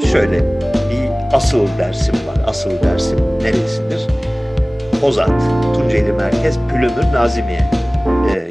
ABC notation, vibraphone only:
X:1
M:4/4
L:1/16
Q:"Swing 16ths" 1/4=86
K:F
V:1 name="Vibraphone"
c3 d3 f2 e6 d2 | c12 z4 | c3 d e2 f8- f2 |]